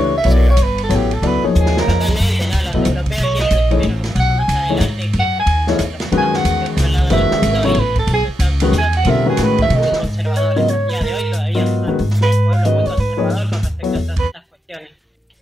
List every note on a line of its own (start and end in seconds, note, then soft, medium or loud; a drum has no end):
0.00 0.24 C#2 medium
0.00 0.11 E3 medium
0.00 0.11 A3 medium
0.00 0.11 D4 medium
0.00 0.11 G4 medium
0.00 0.11 B4 medium
0.00 0.16 C#5 medium
0.18 0.32 E5 medium
0.24 0.56 B1 medium
0.24 0.43 F#3 medium
0.24 0.44 B3 medium
0.24 0.44 E4 medium
0.24 0.44 A4 medium
0.24 0.44 C#5 medium
0.24 ride medium
0.31 0.49 D5 medium
0.50 0.64 C#5 medium
0.57 0.89 G1 medium
0.57 hi-hat pedal medium
0.57 ride medium
0.63 0.81 B4 medium
0.78 ride medium
0.84 0.97 A4 medium
0.89 1.22 A1 medium
0.89 1.08 F#3 medium
0.89 1.08 B3 medium
0.89 1.08 E4 medium
0.89 1.08 A4 medium
0.89 1.09 C#5 medium
0.89 hi-hat pedal medium
0.89 ride medium
0.96 1.16 G4 medium
1.11 1.28 A4 medium
1.11 ride soft
1.22 1.42 C#2 medium
1.22 1.41 F#3 medium
1.22 1.42 B3 medium
1.22 1.42 E4 medium
1.22 1.42 A4 medium
1.22 1.42 D5 medium
1.22 ride medium
1.26 1.45 B4 medium
1.44 2.14 F3 medium
1.44 2.14 A#3 medium
1.44 2.14 D#4 medium
1.44 1.61 D#4 soft
1.44 2.14 G#4 medium
1.44 2.14 C#5 medium
1.44 muted upright bass stroke soft
1.55 1.87 D#2 medium
1.55 hi-hat pedal medium
1.60 1.78 G#4 medium
1.66 snare medium
1.77 2.08 A#4 medium
1.77 snare medium
1.88 2.19 F2 medium
1.88 snare medium
2.08 kick medium
2.08 crash medium
2.20 2.52 F#2 medium
2.41 snare soft
2.53 2.63 D2 medium
2.53 hi-hat pedal medium
2.53 ride medium
2.63 2.74 C#2 soft
2.73 2.85 B1 medium
2.73 2.85 F#3 medium
2.73 2.85 B3 medium
2.73 2.85 E4 medium
2.73 2.85 A4 medium
2.73 2.85 D#5 medium
2.73 kick soft
2.73 ride soft
2.85 3.17 C#2 medium
2.85 hi-hat pedal medium
2.85 ride medium
3.06 kick medium
3.06 ride soft
3.18 3.50 B1 medium
3.18 ride medium
3.23 3.40 C#5 medium
3.39 3.70 D#5 medium
3.39 snare soft
3.51 3.83 A#1 medium
3.51 hi-hat pedal medium
3.51 ride medium
3.71 3.82 E3 medium
3.71 3.82 A3 medium
3.71 3.82 D#4 medium
3.71 3.83 G#4 medium
3.71 3.82 C#5 medium
3.71 ride soft
3.83 4.15 A1 medium
3.83 ride medium
4.04 snare soft
4.04 ride soft
4.15 4.48 B1 medium
4.15 ride medium
4.20 4.40 F#5 medium
4.39 4.71 G#5 loud
4.48 4.80 C#2 medium
4.48 hi-hat pedal medium
4.48 ride medium
4.69 4.81 E3 medium
4.69 4.80 A3 medium
4.69 4.80 D#4 medium
4.69 4.81 G#4 medium
4.69 4.81 C#5 medium
4.80 5.13 G#2 medium
4.80 hi-hat pedal medium
4.80 ride medium
5.01 ride soft
5.13 5.46 F#2 medium
5.13 ride medium
5.19 5.36 F#5 medium
5.40 5.68 G#5 medium
5.46 5.78 D#2 medium
5.46 ride medium
5.67 5.79 E3 medium
5.67 5.79 A3 medium
5.67 5.79 D#4 medium
5.67 5.79 G#4 medium
5.67 5.79 C#5 medium
5.67 snare soft
5.79 6.11 E2 medium
5.79 hi-hat pedal medium
5.79 ride medium
6.00 snare medium
6.00 ride soft
6.12 6.44 F#2 medium
6.12 7.03 D#3 medium
6.12 7.03 G#3 medium
6.12 7.03 C#4 medium
6.12 7.03 F#4 medium
6.12 7.03 B4 medium
6.12 ride medium
6.17 6.37 G#5 medium
6.34 6.67 F#5 medium
6.34 snare soft
6.44 6.76 E2 medium
6.44 hi-hat pedal medium
6.44 ride medium
6.66 ride soft
6.77 7.09 C#2 medium
6.77 snare soft
6.77 hi-hat pedal medium
6.77 ride medium
6.98 kick medium
6.98 ride soft
7.10 7.30 F#1 medium
7.10 7.59 D#3 medium
7.10 7.59 G#3 medium
7.10 7.60 C#4 medium
7.10 7.60 F#4 medium
7.10 7.60 B4 medium
7.10 7.61 E5 loud
7.10 ride medium
7.31 muted upright bass stroke soft
7.31 snare medium
7.42 7.74 G#1 medium
7.42 hi-hat pedal medium
7.42 ride medium
7.63 7.74 C#3 medium
7.63 7.74 F#3 medium
7.63 7.74 B3 medium
7.63 7.74 E4 medium
7.63 7.75 A4 medium
7.63 7.81 C#5 medium
7.63 ride medium
7.75 8.07 A1 medium
7.75 ride medium
7.79 7.98 B4 medium
7.96 8.09 A4 medium
7.96 kick medium
7.96 ride soft
8.07 8.27 B1 medium
8.07 ride medium
8.13 8.24 G#4 medium
8.28 muted upright bass stroke soft
8.39 8.71 C#2 medium
8.39 hi-hat pedal medium
8.39 ride medium
8.60 8.72 D#3 medium
8.60 8.72 G#3 medium
8.60 8.72 C#4 medium
8.60 8.72 F#4 medium
8.60 8.73 B4 medium
8.60 ride medium
8.72 9.04 E2 medium
8.72 hi-hat pedal medium
8.78 8.95 G#5 medium
8.93 9.11 F#5 medium
8.93 ride medium
9.05 9.37 B2 medium
9.05 9.25 D3 medium
9.05 9.25 G3 medium
9.05 9.25 C4 medium
9.05 9.25 F4 medium
9.05 9.25 A#4 medium
9.05 ride medium
9.10 9.29 E5 medium
9.26 9.96 D#3 medium
9.26 9.96 G#3 medium
9.26 9.96 C#4 medium
9.26 9.96 F#4 medium
9.26 9.45 G#4 medium
9.26 9.97 B4 medium
9.37 9.69 A2 medium
9.37 snare soft
9.37 hi-hat pedal medium
9.37 ride medium
9.43 9.61 B4 medium
9.58 9.77 E5 loud
9.58 kick medium
9.58 ride medium
9.70 9.90 B2 medium
9.70 ride medium
9.75 10.00 D#5 medium
9.82 snare soft
9.91 muted upright bass stroke soft
9.91 snare soft
10.03 10.97 G#2 medium
10.03 open hi-hat soft
10.26 10.36 A#4 medium
10.36 10.59 C#5 medium
10.36 closed hi-hat soft
10.56 10.67 C#3 medium
10.56 10.67 F#3 medium
10.56 10.67 B3 medium
10.56 10.67 F4 medium
10.56 10.67 A#4 medium
10.56 10.71 D#5 medium
10.56 open hi-hat soft
10.68 10.91 C#5 medium
10.68 closed hi-hat soft
10.89 11.01 B4 medium
10.89 open hi-hat soft
11.01 11.83 G#2 medium
11.01 11.33 A#4 medium
11.01 open hi-hat soft
11.33 closed hi-hat medium
11.55 11.85 F#3 medium
11.55 11.86 B3 medium
11.55 11.86 F4 medium
11.55 11.86 A#4 medium
11.55 11.86 D#5 medium
11.55 open hi-hat soft
11.66 open hi-hat soft
11.87 11.98 D#3 medium
11.87 11.99 G#3 medium
11.87 11.98 C#4 medium
11.87 11.99 F#4 medium
11.87 11.99 B4 medium
11.87 muted upright bass stroke soft
11.99 12.81 G#2 medium
11.99 open hi-hat soft
12.10 snare soft
12.21 12.55 B4 medium
12.21 snare soft
12.32 closed hi-hat soft
12.53 12.67 F5 medium
12.53 open hi-hat soft
12.65 12.84 D#3 medium
12.65 12.84 G#3 soft
12.65 12.84 C#4 soft
12.65 12.84 F#4 soft
12.65 12.84 B4 medium
12.65 12.88 D#5 medium
12.65 closed hi-hat soft
12.86 12.98 C#5 medium
12.86 muted upright bass stroke soft
12.86 open hi-hat soft
12.97 13.59 G#2 medium
12.97 13.29 B4 medium
12.97 open hi-hat soft
13.17 13.28 F3 medium
13.17 13.29 A#3 medium
13.17 13.29 D#4 medium
13.17 13.29 G#4 medium
13.17 13.29 C#5 medium
13.30 open hi-hat soft
13.52 snare soft
13.63 13.93 D#2 medium
13.63 closed hi-hat medium
13.83 13.94 F#3 medium
13.83 13.94 B3 medium
13.83 13.94 E4 medium
13.83 13.94 A4 soft
13.83 13.94 C#5 medium
13.83 open hi-hat soft
13.95 14.32 E2 medium
13.95 open hi-hat soft
14.17 14.32 B4 medium
14.17 kick medium
14.17 ride medium